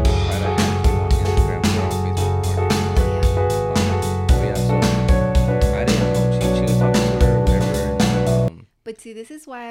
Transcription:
<<
  \new Staff \with { instrumentName = "Upright piano" } { \time 4/4 \key b \dorian \tempo 4 = 113 <fis' gis' a'>8. <fis' gis' a'>8. <fis' gis' a'>8. <fis' gis' a'>4 <fis' gis' a'>8. | <fis' gis' a'>8. <fis' gis' a'>8. <fis' gis' b'>8. <fis' gis' b'>4 <fis' gis' a'>8. | <d' fis' b'>8. <d' fis' a'>8. <d' fis' cis''>8. <d' fis' b'>4 <d' fis' b'>8. | <d' fis' cis''>8. <d' fis' b'>8. <d' fis' b'>8. <d' fis' b'>4 <d' fis' b'>8. | }
  \new Staff \with { instrumentName = "Upright piano" } { \clef bass \time 4/4 \key b \dorian cis4. r2 r8 | cis4. r2 r8 | <b, fis>4. r2 r8 | <b, fis>4. r4. fis''8 e''8 | }
  \new Staff \with { instrumentName = "Picked electric bass" } { \clef bass \time 4/4 \key b \dorian fis,,8 fis,,8 fis,,8 fis,,8 fis,,8 gis,,8 fis,,8 fis,,8 | fis,,8 fis,,8 fis,,8 fis,,8 fis,,8 gis,,8 fis,,8 fis,,8 | b,,8 b,,8 b,,8 b,,8 b,,8 cis,8 b,,8 b,,8 | b,,8 b,,8 b,,8 b,,8 b,,8 cis,8 b,,8 b,,8 | }
  \new DrumStaff \with { instrumentName = "Drums" } \drummode { \time 4/4 <cymc bd>8 hh8 <hc hh sn>8 <hh bd>8 <hh bd>16 sn16 <hh bd>8 <hc hh sn>8 hh8 | hh8 hh8 <hc hh sn>8 <hh bd>8 <hh bd>8 hh8 <hc hh sn>8 hh8 | <hh bd>8 hh8 <hc hh sn>8 <hh bd>8 <hh bd>8 <hh bd>8 <hc hh sn>8 hh8 | hh8 hh8 <hc hh sn>8 <hh bd>8 <hh bd>16 <hh sn>16 hh8 <hc hh sn>8 hh8 | }
>>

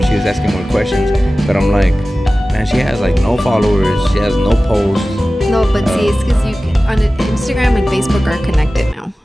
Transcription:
<<
  \new Staff \with { instrumentName = "Clean electric guitar" } { \time 5/4 \key g \major \tempo 4 = 134 fis''4 d''8 b'8 g'8 d''4 b'8 d''8 b'8 | fis''4 d''8 b'8 g'8 d''4 b'8 d''8 b'8 | e''4 c''8 b'8 g'8 d''4 c''8 e''8 c''8 | e''4 c''8 b'8 g'8 d''4 c''8 e''8 c''8 | }
  \new Staff \with { instrumentName = "Clean electric guitar" } { \time 5/4 \key g \major << { <g b fis' b'>8 fis'4 b8 fis'8 b4 d''4 fis'8 | r8 fis'4 b8 fis'8 b4 d''4. | r8 e'4 b8 e'8 b4 b'4 d'16 e'16 | r8 e'4 b8 e'8 b4 b'4 d'16 e'16 | } \\ { r4. g4. d4 g,4 | g,4. g4. d4 a,8 b,8 | r4. g4. g4 c4 | c4. g4. g4 c4 | } >> }
  \new Staff \with { instrumentName = "Fingered electric bass" } { \clef bass \time 5/4 \key g \major g,,8 r16 d,8 r16 b,,16 r16 fis,,8. d,8. g,,8 g,8 r16 b,,16~ | b,,16 r16 g,,8 fis,,8 r16 g,,8. g,8 g,,8 r16 fis,,8 r16 fis,,8 | c,8 r16 g,8 r16 e,16 r16 b,,8. g,8. c,8 c8 r16 e,16~ | e,16 r16 c,8 b,,8 r16 c,8. c8 c,8 r16 b,,8 r16 a,,8 | }
  \new DrumStaff \with { instrumentName = "Drums" } \drummode { \time 5/4 <cymc bd>8 hh8 <hh sn>8 <hh sn>8 hh8 <hh bd>8 <hh sn>8 hh8 <hh bd>8 hh8 | <hh bd>8 <hh bd>8 <hh sn>8 hh8 <hh bd>8 hh8 <hh sn>8 hh8 <hh bd sn>8 hh8 | <hh bd>8 <hh sn>8 <hh sn>8 hh8 hh8 <hh bd sn>8 <hh sn>8 hh8 <hh bd>8 hh8 | <hh bd>8 <hh bd>8 <hh sn>8 hh8 <hh bd>8 hh8 <hh sn>8 hh8 <hh bd>8 hh8 | }
>>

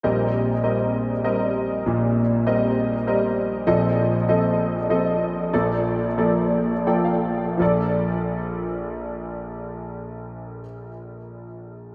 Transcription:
<<
  \new Staff \with { instrumentName = "Grand piano" } { \time 3/4 \key bes \major \tempo 4 = 93 << { r2. | r2. | r2. | r2 g''16 f''8. |
r2. | r2. | } \\ { <g c' bes' ees''>4 <g c' bes' ees''>4 <g c' bes' ees''>4~ | <g c' bes' ees''>8 r8 <g c' bes' ees''>4 <g c' bes' ees''>4 | <f c' a' ees''>4 <f c' a' ees''>4 <f c' a' ees''>4 | <f bes a' d''>4 <f bes a' d''>4 <f bes a' d''>4 |
<f bes a' d''>2.~ | <f bes a' d''>2. | } >> }
  \new Staff \with { instrumentName = "Grand piano" } { \clef bass \time 3/4 \key bes \major <bes,, bes,>2. | <bes,, bes,>2. | <bes,, bes,>2. | <bes,, bes,>2. |
bes,,2.~ | bes,,2. | }
>>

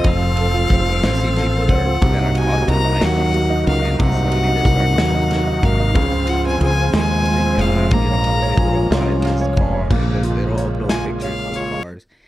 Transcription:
<<
  \new Staff \with { instrumentName = "Violin" } { \time 6/8 \key bes \minor \tempo 4. = 61 f''2~ f''8 ges''8~ | ges''8 aes''8 bes''8 ges''4 f''8 | ges''2~ ges''8 f''8~ | f''8 ges''16 aes''16 aes''8 aes''4 f''8 |
bes''2 r4 | r4. aes''8 f''8 des''8 | }
  \new Staff \with { instrumentName = "Grand piano" } { \time 6/8 \key bes \minor <f c' f' a' c''>16 f'16 a'16 f'16 c''8 c'8 a'8 c''16 f'16 | c16 ees'16 ges'16 ees'16 bes'16 ees'16 ges16 ees'16 ges'16 ees'16 bes'16 ees'16 | c16 ees'16 ges'16 ees'16 bes'16 ees'16 ges16 ees'16 ges'16 ees'16 bes'16 ees'16 | des16 c'16 f'16 c'16 aes'16 c'16 aes16 c'16 f'16 c'16 aes'16 c'16 |
bes16 des''16 f''16 des''16 aes''16 des''16 f'16 des''16 f''16 des''16 aes''16 des''16 | bes8 f'8 des''8 f'8 des''8 f'8 | }
  \new Staff \with { instrumentName = "French horn section" } { \time 6/8 \key bes \minor r2. | r2. | r2. | r2. |
r4 f'8 des'4. | r2. | }
  \new Staff \with { instrumentName = "Tonewheel organ" } { \time 6/8 \key bes \minor <c' a'>2. | <c ees' ges'>2.~ | <c ees' ges'>2. | <c' f'>2. |
<aes bes>2. | <aes bes>2. | }
  \new Staff \with { instrumentName = "Tonewheel organ" } { \clef bass \time 6/8 \key bes \minor f2. | bes2.~ | bes2. | f2.~ |
f2. | des2. | }
  \new Staff \with { instrumentName = "Fretless electric bass" } { \clef bass \time 6/8 \key bes \minor f,,4 f,,8 a,,4 des,8 | c,4 c,8 ees,4 des,8 | c,4 c,8 ees,4 aes,,8 | des,4 des,8 ees,4 f,,8 |
bes,,4 bes,,8 c,4 f,,8 | bes,,2. | }
  \new DrumStaff \with { instrumentName = "Drums" } \drummode { \time 6/8 <bd cymr>8 cymr8 <bd cymr>8 <cymr sn>8 <cymr sn>8 <bd cymr>8 | <bd cymr>8 cymr8 cymr8 <cymr sn>8 cymr8 cymr8 | <bd cymr>8 cymr8 <bd cymr>8 <cymr sn>8 <cymr sn>8 <bd cymr>8 | <bd cymr>8 cymr8 cymr8 <cymr sn>8 cymr8 cymr8 |
<bd cymr>8 cymr8 <bd cymr>8 <cymr sn>8 <cymr sn>8 <bd cymr>8 | <cymc bd>8 hh8 hh8 <hh sn>8 hh8 hh8 | }
>>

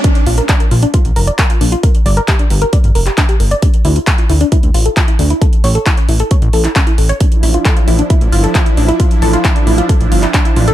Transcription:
<<
  \new Staff \with { instrumentName = "Synth pluck" } { \time 4/4 \key d \minor \tempo 4 = 134 d'16 r16 f'16 bes'16 d''16 bes'16 f'16 d'16 f'16 r16 bes'16 d''16 bes'16 f'16 d'16 f'16 | bes'16 r16 d''16 bes'16 g'16 d'16 g'16 bes'16 d''16 r16 bes'16 g'16 d'16 g'16 bes'16 d''16 | d'16 r16 e'16 f'16 a'16 f'16 e'16 d'16 e'16 r16 f'16 a'16 f'16 e'16 d'16 e'16 | a'16 r16 cis''16 a'16 e'16 cis'16 e'16 a'16 cis''16 r16 a'16 e'16 cis'16 e'16 a'16 cis''16 |
d'16 r16 e'16 f'16 a'16 f'16 e'16 d'16 e'16 r16 f'16 a'16 f'16 e'16 d'16 e'16 | f'16 r16 a'16 f'16 e'16 d'16 e'16 f'16 a'16 r16 f'16 e'16 d'16 e'16 f'16 a'16 | }
  \new Staff \with { instrumentName = "Supersaw synth" } { \time 4/4 \key d \minor r1 | r1 | r1 | r1 |
<f d' e'>1~ | <f d' e'>1 | }
  \new Staff \with { instrumentName = "Analog synth bass" } { \clef bass \time 4/4 \key d \minor r8 bes,,16 r8. bes,,16 r8 bes,,16 f,,16 r8. bes,,16 r16 | r8 g,,16 r8. g,,16 r8 g,,16 f,,16 r8. g,,16 r16 | r8 d,16 r8. d,16 r8 d,16 a,,16 r8. d,16 r16 | r8 a,,16 r8. a,,16 r8 a,,16 a,,16 r8. a,,16 r16 |
r8 a,,16 r8. a,,16 r8 a,,16 g,,16 r8. a,,16 r16 | r8 a,,16 r8. a,,16 r8 a,,16 g,,16 r8. a,,16 r16 | }
  \new DrumStaff \with { instrumentName = "Drums" } \drummode { \time 4/4 <hh bd>16 hh16 hho16 hh16 <hc hh bd>16 hh16 hho16 hh16 <hh bd>16 hh16 hho16 hh16 <hc hh bd>16 hh16 hho16 hh16 | <hh bd>16 hh16 hho16 hh16 <hc hh bd>16 hh16 hho16 hh16 <hh bd>16 hh16 hho16 <hc hh>16 <hc hh bd>16 hh16 hho16 hh16 | <hh bd>16 hh16 hho16 hh16 <hc hh bd>16 hh16 hho16 hh16 <hh bd>16 hh16 hho16 hh16 <hc hh bd>16 hh16 hho16 hh16 | <hh bd>16 hh16 hho16 hh16 <hc hh bd>16 hh16 hho16 hh16 <hh bd>16 hh16 hho16 <hc hh>16 <hc hh bd>16 hh16 hho16 hh16 |
<hh bd>16 hh16 hho16 hh16 <hc hh bd>16 hh16 hho16 hh16 <hh bd>16 hh16 hho16 hh16 <hc hh bd>16 hh16 hho16 hh16 | <hh bd>16 hh16 hho16 hh16 <hc hh bd>16 hh16 hho16 hh16 <hh bd>16 hh16 hho16 <hc hh>16 <hc hh bd>16 hh16 hho16 hh16 | }
>>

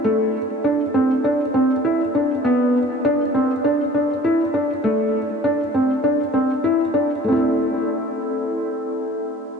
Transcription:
\new Staff \with { instrumentName = "Felt piano" } { \time 4/4 \key a \minor \tempo 4 = 100 a4 d'8 c'8 d'8 c'8 e'8 d'8 | b4 d'8 c'8 d'8 d'8 e'8 d'8 | a4 d'8 c'8 d'8 c'8 e'8 d'8 | <a c' e' a'>1 | }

